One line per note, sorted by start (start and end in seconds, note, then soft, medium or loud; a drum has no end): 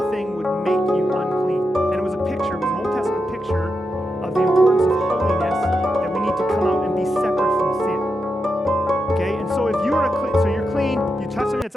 0.00 3.51 C#2 medium
0.00 3.51 G#2 medium
0.00 0.88 G#4 medium
0.00 2.14 C5 medium
0.00 tabla tin medium
0.45 tabla na medium
0.66 1.12 F#4 medium
0.66 tabla na medium
0.88 2.84 G#4 medium
0.88 tabla tin medium
1.10 4.35 F#4 medium
1.10 tabla na medium
1.31 tabla na medium
1.75 2.45 D5 medium
1.75 tabla tin medium
1.75 tabla ge medium
2.20 tabla tin medium
2.20 tabla ge medium
2.39 2.68 C#5 medium
2.39 tabla na medium
2.52 tabla ke medium
2.62 4.89 C5 medium
2.62 tabla te medium
2.75 tabla te medium
2.84 3.11 G#4 medium
2.84 tabla ke medium
2.96 tabla te medium
3.05 3.48 A4 medium
3.05 tabla te medium
3.18 tabla te medium
3.29 tabla ke medium
3.40 tabla te medium
3.49 10.32 C#2 medium
3.49 10.32 G#2 medium
3.49 4.72 A4 medium
3.49 tabla tin medium
3.49 tabla ge medium
3.93 tabla tin medium
3.93 tabla ge medium
4.35 4.53 F#4 medium
4.35 tabla na medium
4.47 4.62 F4 medium
4.56 5.46 F#4 medium
4.66 4.85 G#4 medium
4.79 6.39 A4 medium
4.79 tabla tin medium
4.79 tabla ge medium
4.90 5.07 C5 medium
5.01 5.16 C#5 medium
5.10 5.35 D5 medium
5.20 5.35 C5 medium
5.20 tabla tin medium
5.20 tabla ge medium
5.29 5.90 C#5 medium
5.40 5.57 F5 medium
5.40 tabla na medium
5.51 5.63 F#5 medium
5.51 tabla ke medium
5.63 5.78 F5 medium
5.63 5.69 F#5 medium
5.63 tabla tin medium
5.63 tabla ge medium
5.72 7.87 F#5 medium
5.84 6.00 D5 medium
5.84 tabla na medium
5.94 6.21 C#5 medium
6.08 tabla te medium
6.15 6.33 C5 medium
6.15 tabla te medium
6.27 6.78 C#5 medium
6.27 tabla ke medium
6.39 6.55 A4 medium
6.39 tabla te medium
6.49 7.86 G#4 medium
6.49 tabla tin medium
6.49 tabla ge medium
6.61 9.86 F#4 medium
6.72 7.65 D4 medium
6.94 tabla tin medium
7.16 7.65 D5 medium
7.37 7.65 C5 medium
7.37 tabla na medium
7.59 8.50 C#5 medium
7.80 9.09 A4 medium
7.80 tabla tin medium
8.01 tabla na medium
8.23 tabla na medium
8.44 8.95 D5 medium
8.44 tabla na soft
8.65 8.95 C5 medium
8.65 tabla tin medium
8.65 tabla ge medium
8.87 9.79 C#5 medium
8.87 tabla na medium
9.08 10.34 A4 medium
9.08 tabla tin medium
9.08 tabla ge medium
9.29 tabla na medium
9.40 tabla ke medium
9.50 tabla na medium
9.50 tabla ge medium
9.71 10.19 D5 medium
9.71 tabla te medium
9.92 10.19 C5 medium
9.92 tabla na medium
9.92 tabla ge medium
10.13 10.33 C#5 medium
10.13 tabla te medium
10.27 11.62 C5 medium
10.33 11.62 C#2 medium
10.33 11.62 G#2 medium
10.33 11.46 A4 medium
10.33 tabla tin loud
10.33 tabla ge loud
10.76 tabla tin medium
10.76 tabla ge medium
10.97 tabla na medium
11.08 tabla ke medium
11.18 tabla te medium
11.29 tabla te medium
11.39 11.62 G#4 medium
11.39 tabla ke medium
11.50 tabla te medium